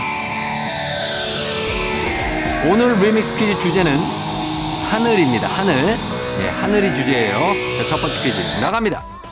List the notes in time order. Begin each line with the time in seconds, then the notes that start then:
0.00 D3 F#3 A3 D4
0.32 F#3 A3 D4
0.66 D3 F#3 A3 D4
1.00 F#3 A3 D4
1.35 D3 F#3 A3 D4
1.70 F#3 A3 D4
2.04 D#3 F#3 A#3 D#4
2.38 F#3 A#3 D#4
2.71 D#3 F#3 A#3 D#4
3.06 F#3 A#3 D#4
3.40 D#3 F#3 A#3 D#4
3.74 F#3 A#3 D#4
4.08 G#2 D#3 G#3 B3 D#4
4.42 G#3 B3 D#4
4.75 D#3 G#3 B3 D#4
5.08 G#3 B3 D#4
5.42 D#3 G#3 B3 D#4
5.76 G#3 B3 D#4
6.10 B2 F#3 B3 D#4
6.44 F#3 B3 D#4
6.79 B2 F#3 B3 D#4
7.12 F#3 B3 D#4
7.45 B2 F#3 B3 D#4
7.81 F#3 B3 D#4
8.15 D3 F#3 A3 D4
8.49 F#3 A3 D4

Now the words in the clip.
오늘 리믹스 퀴즈 주제는 하늘입니다. 하늘. 예, 하늘이 주제예요. 자, 첫 번째 퀴즈 나갑니다.